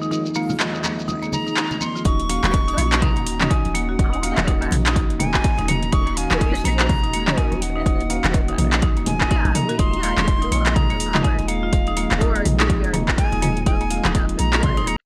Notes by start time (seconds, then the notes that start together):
Already playing: D#2 F3 C4 D#4 G#4
0.02 D#4, shekere
0.11 D#3 G#3 D#4 F4 D#5, muted conga, shekere
0.26 shekere
0.35 D#3 G#3 A#3 F4 F5, muted conga, shekere
0.50 F4, high conga, low conga, shekere
0.60 D#3 G#3 F4 D#5, clap, muted conga, shekere
0.74 D#4, shekere
0.84 A#3, clap, high conga, shekere
0.99 muted conga, shekere
1.08 D#4, high conga, low conga, shekere
1.22 A#3, muted conga, shekere
1.33 A#5, high conga, low conga, shekere
1.47 D#4, muted conga, shekere
1.56 D#4, clap, shekere
1.71 muted conga, high conga, low conga, shekere
1.81 A#3 C6, high conga, shekere
1.95 F4, shekere
2.05 D#1 D#3 A#3 C#4 D#4 F#4 D#5 C#6, kick, closed hi-hat, muted conga
2.20 closed hi-hat
2.29 A#3 C#4 F#4 F5, open hi-hat, muted conga
2.44 D#1 F#4, clap, closed hi-hat, high conga, low conga
2.53 C#4 F#4 D#5, kick, closed hi-hat, muted conga
2.68 D#4, closed hi-hat
2.77 A#1 A#3, open hi-hat, high conga
2.92 clap, closed hi-hat, muted conga
3.02 D#4 A#5, kick, closed hi-hat, mid tom
3.16 D#1 A#3, closed hi-hat, muted conga
3.27 open hi-hat
3.41 C#4 D#4 F#4 D#5, clap, mid tom, muted conga, high conga
3.50 D#4 G#5, kick, closed hi-hat
3.65 D#1, closed hi-hat, muted conga, high conga
3.74 A#3 F#5, open hi-hat
3.89 F#4
3.99 D#1 C#4 F#4 D#5, kick, closed hi-hat, muted conga
4.13 D#4, closed hi-hat
4.23 A#3 C#4 F#4 F5, open hi-hat, muted conga
4.37 D#1, clap, closed hi-hat, high conga, low conga
4.47 C#4 D#4 F#4 D#5, kick, closed hi-hat, muted conga
4.61 A#3, closed hi-hat
4.71 A#1, open hi-hat, mid tom, high conga
4.86 D#4, clap, closed hi-hat, muted conga
4.96 D#4, kick, closed hi-hat, high conga
5.10 D#1, closed hi-hat, muted conga
5.20 A#3 G#5, open hi-hat, mid tom, high conga, low conga
5.34 F#4, kick, clap, muted conga
5.44 kick, closed hi-hat
5.58 D#1 D#4, closed hi-hat, muted conga, high conga, low conga
5.68 A#3 A#5, open hi-hat, mid tom, high conga
5.83 closed hi-hat
5.92 D#1 C#4 D#4 F#4 D#5 C#6, kick, closed hi-hat, muted conga
6.07 A#3, closed hi-hat
6.17 C#4 F#4 F5 G#5, open hi-hat, muted conga
6.30 D#1 D#4, clap, closed hi-hat, high conga, low conga
6.41 C#4 D#4 F#4 D#5, kick, closed hi-hat, muted conga
6.55 closed hi-hat
6.64 A#1 A#3 A#5, open hi-hat, high conga
6.79 F#4, clap, closed hi-hat, muted conga
6.89 kick, closed hi-hat, mid tom
7.03 D#1 D#4, closed hi-hat, muted conga
7.13 A#3, open hi-hat
7.28 C#4 F#4 D#5, clap, mid tom, muted conga, high conga
7.37 D#4 G#5, kick, closed hi-hat
7.52 D#1 A#3, closed hi-hat, muted conga, high conga
7.61 F#5, open hi-hat
7.76 D#4
7.86 D#1 C#4 D#4 F#4 D#5, kick, closed hi-hat, muted conga
8.00 closed hi-hat
8.10 A#3 C#4 F#4 F5, open hi-hat, muted conga
8.24 D#1 F#4, clap, closed hi-hat, high conga, low conga
8.34 C#4 F#4 D#5, kick, closed hi-hat, muted conga
8.48 D#4, closed hi-hat
8.58 A#1 A#3, open hi-hat, mid tom, high conga
8.73 clap, closed hi-hat, muted conga
8.82 D#4, kick, closed hi-hat, high conga
8.97 D#1 A#3, closed hi-hat, muted conga
9.06 G#5, open hi-hat, mid tom, high conga, low conga
9.21 D#4, kick, clap, muted conga
9.31 D#4, kick, closed hi-hat
9.45 A#1, closed hi-hat, muted conga, high conga, low conga
9.55 A#3 A#5, open hi-hat, mid tom, high conga
9.69 F#4, closed hi-hat
9.78 D#1 F3 G#3 C4 D#4 F4 G#4 D#5 C6, kick, closed hi-hat, muted conga
9.93 closed hi-hat
10.03 G#3 A#3 F4 F5, open hi-hat, muted conga
10.17 D#1 F4, clap, closed hi-hat, high conga, low conga
10.27 G#3 F4 D#5, kick, closed hi-hat, muted conga
10.42 D#4, closed hi-hat
10.51 A#1 A#3, open hi-hat, high conga
10.66 clap, closed hi-hat, muted conga
10.75 D#4 A#5, kick, closed hi-hat, mid tom
10.90 D#1 A#3, closed hi-hat, muted conga
11.00 open hi-hat
11.14 G#3 D#4 F4 D#5, clap, mid tom, muted conga, high conga
11.23 D#4 G#5, kick, closed hi-hat
11.39 D#1, closed hi-hat, muted conga, high conga
11.48 A#3 F5, open hi-hat
11.63 F4
11.72 D#1 G#3 F4 D#5, kick, closed hi-hat, muted conga
11.87 D#4, closed hi-hat
11.97 G#3 A#3 F4 F5, open hi-hat, muted conga
12.11 D#1, clap, closed hi-hat, high conga, low conga
12.21 G#3 D#4 F4 D#5, kick, closed hi-hat, muted conga
12.35 A#3, closed hi-hat
12.45 A#1, open hi-hat, mid tom, high conga
12.59 D#4, clap, closed hi-hat, muted conga
12.69 D#4, kick, closed hi-hat, high conga
12.84 D#1, closed hi-hat, muted conga
12.93 A#3, open hi-hat, mid tom, high conga, low conga
13.08 F4, kick, clap, muted conga
13.18 G#5, kick, closed hi-hat
13.32 D#1 D#4, closed hi-hat, muted conga, high conga, low conga
13.42 A#3, open hi-hat, mid tom, high conga
13.57 closed hi-hat
13.66 D#1 G#3 D#4 F4 D#5 G#5, kick, closed hi-hat, muted conga
13.81 A#3, closed hi-hat
13.90 G#3 F4 F5, open hi-hat, muted conga
14.05 D#1 D#4, clap, closed hi-hat, high conga, low conga
14.15 G#3 D#4 F4 D#5, kick, closed hi-hat, muted conga
14.29 closed hi-hat
14.39 A#1 A#3 A#5, open hi-hat, high conga
14.53 F4, clap, closed hi-hat, muted conga
14.63 C6, kick, closed hi-hat, mid tom
14.77 D#1 D#4, closed hi-hat, muted conga
14.87 A#3 A#5, open hi-hat